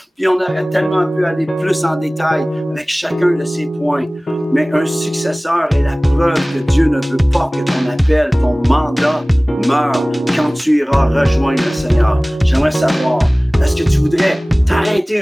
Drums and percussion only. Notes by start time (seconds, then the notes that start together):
5.71 kick, closed hi-hat
6.04 kick, closed hi-hat
6.36 snare, closed hi-hat
6.69 kick, closed hi-hat
7.02 closed hi-hat
7.19 kick, closed hi-hat
7.33 closed hi-hat
7.53 closed hi-hat
7.67 snare, closed hi-hat
7.99 kick, snare, closed hi-hat
8.32 kick, closed hi-hat
8.64 kick, closed hi-hat
8.97 snare, closed hi-hat
9.29 kick, closed hi-hat
9.63 closed hi-hat
9.94 closed hi-hat
10.14 closed hi-hat
10.27 snare, closed hi-hat
10.59 closed hi-hat
10.93 kick, closed hi-hat
11.25 kick, closed hi-hat
11.57 snare, closed hi-hat
11.90 kick, closed hi-hat
12.24 closed hi-hat
12.40 kick, closed hi-hat
12.55 closed hi-hat
12.75 closed hi-hat
12.88 snare, closed hi-hat
13.20 kick, snare, closed hi-hat
13.54 kick, closed hi-hat
13.86 kick, closed hi-hat
14.18 snare, closed hi-hat
14.51 kick, closed hi-hat
14.85 closed hi-hat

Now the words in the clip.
puis on aurait tellement pu aller plus en détail avec chacun de ces points. mais un successeur est la preuve que Dieu ne veut pas que ton appel, ton mandat meure quand tu iras rejoindre le Seigneur. J'aimerais savoir, est-ce que tu voudrais t'arrêter